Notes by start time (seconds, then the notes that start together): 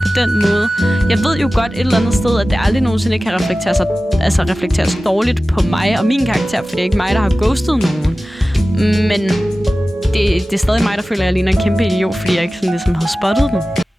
Already playing: F#1 F#6
0.05 closed hi-hat, shaker
0.28 shaker
0.41 finger snap, snare, closed hi-hat, shaker
0.62 shaker
0.78 F#2 F#3 A3 C#4 E4, closed hi-hat, shaker
0.82 B4
1.00 F#2, kick, shaker
1.15 F#1, closed hi-hat, shaker
1.39 shaker
1.51 kick, closed hi-hat
1.74 F#1, shaker
1.90 F#3 G#3 C#4 E4, finger snap, snare, closed hi-hat, shaker
1.95 A3 B4
2.12 G#1, kick, shaker
2.27 C#2, closed hi-hat, shaker
2.49 kick, shaker
2.64 F#1 G#3 A3 E4, kick, closed hi-hat, shaker
2.87 shaker
3.02 closed hi-hat, shaker
3.25 muted fingered electric bass stroke, shaker
3.39 A1 E5, finger snap, snare, closed hi-hat, shaker
3.60 shaker
3.67 D5
3.73 G#1, kick, closed hi-hat, shaker
3.90 A4
3.96 shaker
4.11 D#2 G3 C#4 E4 G4, kick, closed hi-hat, shaker
4.33 kick, shaker
4.38 F4
4.47 closed hi-hat, shaker
4.63 D#4
4.70 D#2, kick, shaker
4.85 finger snap, snare, closed hi-hat, shaker
5.05 shaker
5.22 D#2, closed hi-hat
5.43 shaker
5.58 G#1 F#3 B3 D4, kick, closed hi-hat, shaker
5.81 shaker
5.96 C#5, closed hi-hat, shaker
6.18 B1, closed hi-hat, shaker
6.34 B4, finger snap, snare, closed hi-hat, shaker
6.55 shaker
6.69 closed hi-hat, shaker
6.74 A4
6.92 kick, shaker
7.06 C#2 A3 B3 F4, closed hi-hat, shaker
7.11 B4
7.29 kick, shaker
7.43 C#2, kick, closed hi-hat, shaker
7.65 shaker
7.81 finger snap, snare, closed hi-hat, shaker
8.02 A1, kick, shaker
8.18 closed hi-hat
8.40 C#2, kick, shaker
8.55 F#1 F#3 A3 E4, kick, closed hi-hat, shaker
8.78 shaker
8.93 A4, closed hi-hat, shaker
9.14 muted fingered electric bass stroke, closed hi-hat, shaker
9.29 G#1 G#4, finger snap, snare, closed hi-hat, shaker
9.51 shaker
9.65 F#1 C#5, kick, closed hi-hat, shaker
9.87 shaker
10.02 C#2 A4, kick, closed hi-hat, shaker
10.26 kick, shaker
10.39 closed hi-hat, shaker
10.61 C#2, kick, shaker
10.78 finger snap, snare, closed hi-hat, shaker
10.99 closed hi-hat, shaker
11.15 C#2, closed hi-hat
11.19 C#5
11.37 shaker
11.52 F#1 G#3 A3, kick, closed hi-hat, shaker
11.56 E4 E5
11.76 shaker
11.90 closed hi-hat, shaker
12.12 G#1, closed hi-hat, shaker
12.26 finger snap, snare, closed hi-hat, shaker
12.49 shaker
12.62 closed hi-hat, shaker
12.68 F#5
12.85 kick, shaker
13.01 closed hi-hat, shaker
13.05 G#5
13.24 shaker
13.30 E5
13.36 A1, kick, closed hi-hat, shaker
13.55 C#5
13.61 shaker
13.76 A4, finger snap, snare, closed hi-hat, shaker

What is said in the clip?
på den måde. Jeg ved jo godt et eller andet sted, at det aldrig nogensinde kan reflektere sig altså reflekteres dårligt på mig og min karakter, for det er ikke mig, der har ghostet nogen. Men det, det er stadig mig, der føler, at jeg ligner en kæmpe idiot, fordi jeg ikke sådan ligesom havde spottet den.